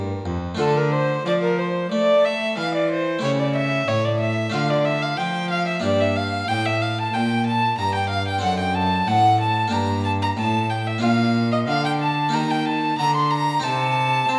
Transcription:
Already playing: G2 A#3 D4 A#4
0.25 F2
0.55 D3 A3 D4 F4 A4
0.59 D3 A4
0.75 A#4
0.91 C5
1.25 F3 D5
1.41 A#4
1.58 C5
1.90 A3 D5
2.24 E5
2.57 E3 F5
2.74 D5
2.90 C5
3.19 C#3 A3 E4 G4
3.23 C#3 C#5
3.39 D5
3.55 E5
3.88 A2 C#5
4.05 D5
4.20 E5
4.50 D3 A3 D4 F4 F5
4.54 D3 F5
4.70 D5
4.85 E5
5.02 F5
5.17 F3 G5
5.50 F5
5.67 E5
5.80 G2 A#3 D4 G4 D5
5.84 G2 D5
6.00 E5
6.16 F5
6.48 A2 G5
6.65 E5
6.82 F5
6.98 A5
7.13 A#2 G5
7.46 A5
7.78 G2 A#5
7.95 G5
8.09 F5
8.28 G5
8.39 C4 D4 A4
8.43 F#2 F#5
8.59 G5
8.74 A5
9.07 A2 F#5
9.40 A5
9.68 A#3 D4 G4
9.72 G2 A#5
10.05 A5
10.21 A#5
10.36 A2 A5
10.70 G5
10.86 E5
10.98 A#3 D4 F4 F5
11.02 A#2 F5
11.52 D#5
11.67 D3 F5
11.84 G5
12.00 A5
12.29 A#3 D#4 G4 A#5
12.33 D#3 A#5
12.50 G5
12.65 A5 A#5
12.71 A5
12.97 D3 A#5
13.14 C6
13.30 A#5
13.60 C4 D#4 G4 A5
13.64 C3 A5
14.29 C4

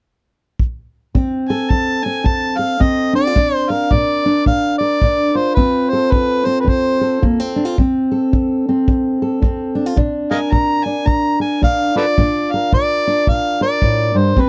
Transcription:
0.59 kick
1.15 F2 C4, kick
1.49 A4 G#5
1.70 F2 A5, kick
2.04 C4 G#5
2.24 F2 A5, kick
2.57 A4 F5
2.80 F2 C4 D#5, kick
3.13 D4 D5
3.27 F4
3.35 A#2 D4, kick
3.55 C5
3.70 A#4 F5
3.91 A#2 D5, kick
4.26 D4
4.46 A#2 F5, kick
4.78 A#4 D5
5.02 A#2 D4, kick
5.35 F4 C5
5.55 F2 C4 B4, kick
5.89 A4 C5
6.12 F2 B4, kick
6.45 C4 C5
6.60 B4
6.64 F2, kick
6.69 C5
7.01 A4
7.22 F2 A#3, kick
7.40 C4
7.56 D4
7.65 F4
7.78 F2 C4, kick
8.11 A4
8.33 F2, kick
8.69 C4
8.88 F2, kick
9.22 A4
9.42 F2 C4, kick
9.75 D4
9.86 F4
9.96 A#2 D4, kick
10.31 A#4 D#5 F5 G#5
10.52 A#2 A#5, kick
10.84 D4 G#5
11.06 A#2 A#5, kick
11.40 A#4 G#5
11.62 A#2 D4 F5, kick
11.96 F4 A4 B4 D5
12.18 A#2 D4, kick
12.52 A#4 F5
12.72 A#2 D5, kick
13.07 D4
13.27 A#2 F5, kick
13.61 A#4 D5
13.82 A2, kick
14.14 G2 C5
14.36 F2 C4, kick
14.40 B4

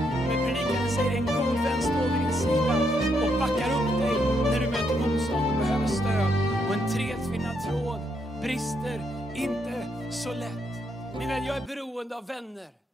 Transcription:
Already playing: D#3 A#3 D4 F4 A4
0.00 A5
0.11 C2 C3 F3 A#4 A#5
0.25 C5 C6
0.55 D5 D6
0.65 G1 G2 A#3 D#4 G4 A#4 A#5
0.70 G2 A#3
0.98 C5 C6
1.26 D#2 D5 D6
1.40 C5 C6
1.55 A#4 A#5
1.81 F1 F2 D4 F4 A4
1.86 F2 A5
2.27 A#4 A#5
2.39 D#2 D#4 G4 C5 C6
2.43 D#2
2.70 D5 D6
2.99 C2 D#5 D#6
3.14 D5 D6
3.28 C5 C6
3.54 D2 A#3 F4 A#4
3.58 D2 A#5
3.86 C5 C6
4.00 D5 D6
4.12 C2 A3 D#4 G4 C5 C6
4.17 C2
4.45 D5 D6
4.73 D#2 A3 D#5 D#6
4.88 C5 C6
5.03 A#4 A#5
5.28 D2 C4 D4 F#4 A4
5.32 D2 A4 A5
5.61 F#4 F#5
5.87 G1 G2 A#3 D4 G4
5.91 G2 A#3 G4 G5
6.49 A1 A2
7.09 F1 F2
7.39 A#5
7.55 A5
7.64 D2 A3 D4 F4
7.68 D3 A3 D4 F4 G5
7.84 F5
8.14 E5
8.28 F5
8.43 G5
8.56 A5
8.85 G5
8.99 F5
9.29 E5
9.38 A#3 D4 F4 D5
9.43 A#1 A#2 A#3
9.71 F5
10.00 E5
10.29 D5
10.59 E5
10.88 F5
11.14 C2 C3 G3 C4 E4 A5
11.45 G5

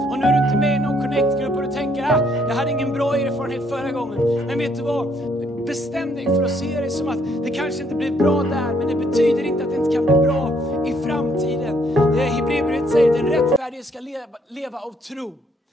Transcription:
Already playing: C#2 G#3 C#4 F#4 G#4 G#5
0.23 C#2 F#5
0.53 G#3
0.86 C#4
1.16 G#4 C#5
1.48 F#4
1.79 C#4
2.10 A#2 D#5
2.45 A#3
2.78 C#4
3.12 A#3 C#5
3.45 F4
3.81 C#4
4.16 A#2 A#4
4.54 A#3
4.88 C#4
5.23 A#3
5.58 F4
5.93 C#4
6.26 F#2 C#5
6.60 A#3
6.94 D#4
7.26 A#3
7.58 F#4
7.91 D#4
8.20 F#2 G#4
8.51 A#3
8.82 D#4
9.13 A#3 A#4
9.45 F#4
9.77 D#4
10.08 D#2 C#5
10.41 A#3
10.72 D#4
11.04 A#3
11.34 F#4
11.67 D#4
11.96 D#2 G#4
12.30 A#3
12.60 D#4
12.91 A#3 A#4
13.22 F#4
13.36 B4
13.52 D#4 C#5

